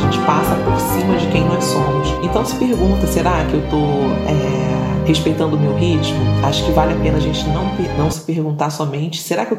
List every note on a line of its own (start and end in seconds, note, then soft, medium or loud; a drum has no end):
0.00 0.06 G1 medium
0.00 0.37 G2 medium
0.00 0.06 G2 medium
0.00 0.11 F3 soft
0.00 0.42 F3 medium
0.00 0.12 B3 medium
0.00 0.42 B3 medium
0.00 0.40 D4 soft
0.00 0.05 D4 medium
0.00 0.42 F4 soft
0.00 0.43 F4 medium
0.00 0.68 G4 medium
0.00 0.66 G4 medium
0.00 0.44 B4 soft
0.00 0.44 B5 medium
0.11 0.16 G2 medium
0.11 0.16 B3 soft
0.21 0.33 F3 medium
0.21 0.34 B3 medium
0.21 0.27 G5 medium
0.26 0.81 G#2 medium
0.30 0.38 G2 medium
0.30 0.84 C4 soft
0.30 0.38 D4 medium
0.35 0.86 D#4 medium
0.39 0.88 C5 soft
0.43 0.49 G#1 medium
0.43 0.49 G#2 medium
0.43 0.54 D#3 medium
0.43 0.90 D#3 medium
0.43 0.49 G#3 soft
0.43 0.55 C4 medium
0.43 0.90 C4 medium
0.43 0.89 D#4 medium
0.43 0.50 G#5 medium
0.43 0.89 G#5 medium
0.55 0.60 G#2 medium
0.55 0.60 D#3 soft
0.66 0.71 G#1 medium
0.66 0.71 G#2 medium
0.66 0.76 D#3 medium
0.66 0.71 C4 medium
0.66 0.77 C4 soft
0.66 0.89 A#4 medium
0.66 0.72 G#5 medium
0.70 1.27 G2 medium
0.75 1.29 D4 soft
0.79 1.31 F4 soft
0.84 1.28 G4 soft
0.88 0.94 G1 soft
0.88 0.92 G2 soft
0.88 0.99 F3 medium
0.88 1.34 F3 medium
0.88 0.93 G3 medium
0.88 0.99 D4 medium
0.88 1.34 D4 medium
0.88 2.48 G4 medium
0.88 1.33 B4 medium
0.88 1.34 B4 medium
0.88 1.34 F5 medium
0.88 0.94 G5 medium
0.99 1.04 G2 medium
0.99 1.03 D4 medium
1.10 1.16 G1 soft
1.10 1.15 G2 soft
1.10 1.22 F3 soft
1.10 1.15 B3 medium
1.10 1.22 D4 medium
1.10 1.17 G5 soft
1.16 2.65 C3 soft
1.21 1.27 G2 soft
1.21 1.27 G3 medium
1.21 3.15 C4 soft
1.25 3.37 D#4 soft
1.30 1.38 C3 medium
1.30 1.38 D#4 medium
1.30 3.59 G4 soft
1.30 2.47 C5 medium
1.30 1.76 G5 medium
1.34 1.40 C2 medium
1.34 2.00 C3 medium
1.34 1.44 D#3 soft
1.34 2.51 D#3 medium
1.34 1.45 C4 soft
1.34 2.50 D#4 medium
1.34 2.50 C5 medium
1.34 1.41 G5 soft
1.44 1.49 C3 soft
1.44 1.49 C4 soft
1.57 1.68 D#3 soft
1.57 1.69 C4 soft
1.57 1.64 G5 soft
1.66 1.71 C3 medium
1.66 1.72 D#4 medium
1.78 1.83 C3 soft
1.78 1.91 D#3 soft
1.78 1.84 C4 soft
1.78 1.92 C4 soft
1.78 2.01 G5 medium
1.82 1.86 C2 soft
1.82 1.88 G5 soft
1.89 1.94 C3 soft
1.89 1.96 G3 soft
2.02 2.09 C2 medium
2.02 2.07 C3 medium
2.02 2.14 D#3 soft
2.02 2.15 C4 soft
2.02 2.08 D#4 medium
2.02 2.26 F5 medium
2.02 2.11 G5 soft
2.25 2.33 C2 soft
2.25 2.30 C3 soft
2.25 2.37 D#3 soft
2.25 2.31 G3 soft
2.25 2.39 C4 soft
2.25 2.49 G5 medium
2.25 2.33 G5 soft
2.37 2.42 C3 medium
2.37 2.42 D#4 soft
2.48 2.56 C2 soft
2.48 2.54 C3 soft
2.48 2.60 D#3 soft
2.48 2.54 C4 soft
2.48 2.56 G5 soft
2.48 2.72 A#5 medium
2.52 2.62 C4 soft
2.60 2.65 C3 soft
2.60 2.65 G3 soft
2.70 3.11 C2 medium
2.70 3.12 C2 medium
2.70 4.04 C3 soft
2.70 5.30 G3 soft
2.70 5.26 G3 soft
2.70 5.26 C4 soft
2.70 3.33 D#5 medium
2.70 triangle soft
2.93 3.35 G3 soft
2.93 5.32 G3 soft
2.93 3.35 C4 soft
2.93 3.36 D#4 soft
2.93 3.35 C5 soft
3.16 3.54 C2 soft
3.16 3.54 C2 medium
3.16 4.23 C4 soft
3.36 3.78 G3 soft
3.36 3.79 C4 soft
3.36 3.79 D#4 soft
3.36 3.81 D#4 soft
3.36 3.79 C5 soft
3.36 3.45 F5 medium
3.58 3.96 C2 soft
3.58 3.97 C2 soft
3.58 4.65 G4 soft
3.58 4.01 G5 medium
3.80 3.99 G3 soft
3.80 3.99 C4 soft
3.80 4.01 D#4 soft
3.80 4.44 D#4 soft
3.80 4.02 C5 soft
4.00 4.39 D#2 medium
4.00 5.31 D#3 soft
4.00 4.21 G3 soft
4.00 4.21 C4 soft
4.00 4.23 D#4 soft
4.00 4.23 C5 soft
4.00 5.08 D#5 medium
4.22 4.64 G3 soft
4.22 4.64 C4 soft
4.22 5.70 C4 soft
4.22 4.64 D#4 soft
4.22 4.64 C5 soft
4.43 4.81 D#2 soft
4.43 4.82 D#2 soft
4.43 5.92 D#4 soft
4.65 5.06 G3 soft
4.65 5.06 C4 soft
4.65 5.07 D#4 soft
4.65 5.06 G4 soft
4.65 5.07 C5 soft
4.86 5.24 D#2 medium
4.86 5.24 D#2 soft
4.86 8.13 C5 soft
5.07 5.28 G3 soft
5.07 5.29 C4 soft
5.07 5.29 D#4 soft
5.07 5.31 G4 soft
5.07 5.29 C5 soft
5.28 5.67 G#1 medium
5.28 6.57 G#2 soft
5.28 5.67 G#2 medium
5.28 7.82 G#3 soft
5.28 7.78 G#3 soft
5.28 7.78 D#4 soft
5.28 7.84 D#4 soft
5.28 5.88 C5 medium
5.50 6.58 D#3 soft
5.50 5.91 G#3 soft
5.50 5.91 C4 soft
5.50 5.91 D#4 soft
5.50 5.90 C5 soft
5.71 6.09 G#1 soft
5.71 6.09 G#2 soft
5.71 6.97 C4 soft
5.92 6.34 G#3 soft
5.92 6.34 C4 soft
5.92 6.33 D#4 soft
5.92 6.34 D#4 soft
5.92 6.33 C5 soft
5.92 6.14 D5 medium
6.13 6.51 G#1 soft
6.13 6.51 G#2 medium
6.13 7.39 G#4 soft
6.13 6.56 D#5 medium
6.34 6.55 G#3 soft
6.34 6.55 C4 soft
6.34 6.53 D#4 soft
6.34 7.19 D#4 soft
6.34 6.53 C5 soft
6.55 6.93 C2 medium
6.55 6.93 C3 medium
6.55 7.84 C3 soft
6.55 6.75 G#3 soft
6.55 6.75 C4 soft
6.55 6.75 D#4 soft
6.55 6.76 C5 soft
6.55 7.38 C5 medium
6.76 7.18 G#3 soft
6.76 8.13 G#3 soft
6.76 7.18 C4 soft
6.76 7.17 D#4 soft
6.76 7.18 C5 soft
6.98 7.35 C2 soft
6.98 7.35 C3 medium
6.98 8.13 C4 soft
7.18 7.59 G#3 soft
7.18 7.60 C4 soft
7.18 7.58 D#4 soft
7.18 7.61 D#4 soft
7.18 7.59 C5 soft
7.38 7.77 C2 soft
7.38 7.77 C3 soft
7.38 8.13 G#4 soft
7.38 7.81 G5 medium
7.60 7.81 G#3 soft
7.60 7.82 C4 soft
7.60 7.81 D#4 soft
7.60 7.84 D#4 soft
7.60 7.80 C5 soft
7.81 8.13 F1 medium
7.81 8.13 F2 medium
7.81 8.13 F2 soft
7.81 8.01 F3 soft
7.81 8.13 G#3 soft
7.81 8.13 C4 medium
7.81 8.01 D4 soft
7.81 8.13 D4 soft
7.81 8.01 G#4 soft
7.81 8.01 C5 soft
7.81 8.13 G#5 medium
8.02 8.13 C3 soft
8.02 8.13 G#3 soft
8.02 8.13 C4 soft
8.02 8.13 F4 soft
8.02 8.13 D5 soft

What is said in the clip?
gente passa por cima de quem nós somos. Então se pergunta: será que eu tô é, respeitando o meu ritmo? Acho que vale a pena a gente não, não se perguntar somente: será que eu